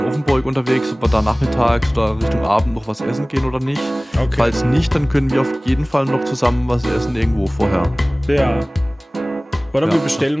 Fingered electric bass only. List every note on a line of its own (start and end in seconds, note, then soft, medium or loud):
1.05 1.64 C#2 medium
1.68 1.81 B1 medium
1.83 2.18 C#2 medium
2.21 2.43 C#2 medium
4.14 4.72 B1 loud
4.76 4.90 A1 medium
4.91 5.27 B1 medium
6.45 7.18 B1 medium
7.23 7.81 C#2 medium
7.85 7.98 B1 medium
7.99 8.35 C#2 medium
8.38 8.60 C#2 medium